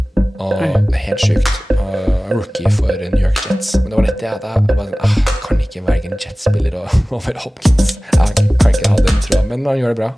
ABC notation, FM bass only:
X:1
M:4/4
L:1/16
Q:"Swing 16ths" 1/4=126
K:G#m
V:1 name="FM bass" clef=bass
z G,,, z4 G,, B,,, z2 G,, F,,, z2 G,,, z | z G,,, z4 G,, B,,, z2 F,,, G,,, z3 B,,, | z G,,, z4 G,, B,,, z2 G,, F,,, z2 G,,, z | z G,,, z4 G,, B,,, z8 |
z G,,, z4 G,, B,,, z2 G,, F,,, z2 G,,, z |]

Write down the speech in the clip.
Og Oi. helt sjukt. Uh, rookie for New York Jets. Men det var litt det at jeg, jeg bare sånn, ah, jeg kan ikke velge en Jets-spiller over Hopkins. Jeg kan ikke ha den trua. Men han gjør det bra.